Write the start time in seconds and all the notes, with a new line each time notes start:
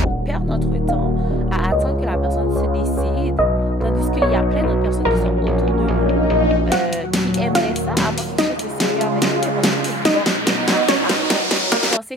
0.05 D#1 D#3 A#3 F#4 F#5, downlifter
0.47 closed hi-hat
0.89 F5
1.30 closed hi-hat
1.51 closed hi-hat
1.72 C#2 C#3 G#3 F4 D#5, closed hi-hat
1.93 closed hi-hat
2.13 closed hi-hat
2.34 closed hi-hat
2.55 closed hi-hat
2.76 closed hi-hat
2.97 closed hi-hat
3.18 closed hi-hat
3.39 B1 F#3 B3 D#4 D#5, closed hi-hat
3.59 closed hi-hat
3.80 closed hi-hat
4.01 closed hi-hat
4.22 C#5, closed hi-hat
4.43 closed hi-hat
4.64 closed hi-hat
4.84 closed hi-hat
5.05 A#1 A#3 C#4 A#4, closed hi-hat
5.26 closed hi-hat
5.47 closed hi-hat
5.68 closed hi-hat
5.88 closed hi-hat, swell
6.09 closed hi-hat
6.30 closed hi-hat
6.51 closed hi-hat
6.72 D#2 A#2 F#3 F#4 F#5, snare, closed hi-hat, riser
6.93 closed hi-hat
7.13 snare, closed hi-hat
7.34 closed hi-hat
7.55 F4 F5, snare, closed hi-hat
7.76 closed hi-hat
7.97 snare, closed hi-hat
8.18 open hi-hat
8.38 C#3 G#3 D#4 F4 D#5, snare, closed hi-hat
8.59 closed hi-hat
8.80 snare, closed hi-hat
9.01 closed hi-hat
9.22 snare, closed hi-hat
9.43 closed hi-hat
9.64 snare, closed hi-hat
9.84 open hi-hat
10.05 B2 F#3 D#4 D#5, snare, closed hi-hat
10.26 snare, closed hi-hat
10.47 snare, closed hi-hat
10.68 snare, closed hi-hat
10.88 C#4 C#5, snare, closed hi-hat
11.09 snare, closed hi-hat
11.30 snare, closed hi-hat
11.51 snare, open hi-hat
11.72 A#2 A#3 C#4 A#4, snare, closed hi-hat
11.83 snare
11.93 snare, closed hi-hat